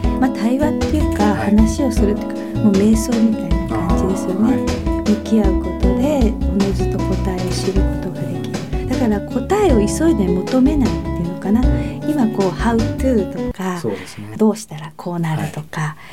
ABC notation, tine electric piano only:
X:1
M:5/4
L:1/8
Q:1/4=155
K:Bdor
V:1 name="Tine electric piano"
[G,B,E]8- [G,B,E]2 | [G,^A,E]8- [G,A,E]2 | [G,B,E]6- [G,B,E] [G,B,E]3 | [F,B,C]8- [F,B,C]2 |
[D,B,C]8- [D,B,C]2 | [E,G,C]8- [E,G,C]2 | [D,B,C]8- [D,B,C]2 |]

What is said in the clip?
まあ対話っていうか、話をするっていうかもう瞑想みたいな感じですよね。はい、向き合うことでおのずと答えを知ることができる、だから答えを急いで求めないっていうのかな、うん、今こう「how to」とか、ね、どうしたらこうなるとか、は